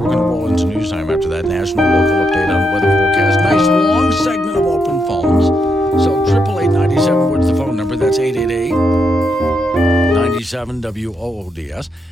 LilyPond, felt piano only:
\new Staff \with { instrumentName = "Felt piano" } { \time 5/8 \key ees \mixolydian \tempo 4 = 87 ees'4 ees'8 g'8 f'8 | ees'4 ees'8 g'8 f'8 | ees'4 ees'8 g'8 f'8 | ees'4 ees'8 g'8 f'8 |
ees'4 ees'8 g'8 f'8 | ees'4 ees'8 f'8 aes'8 | }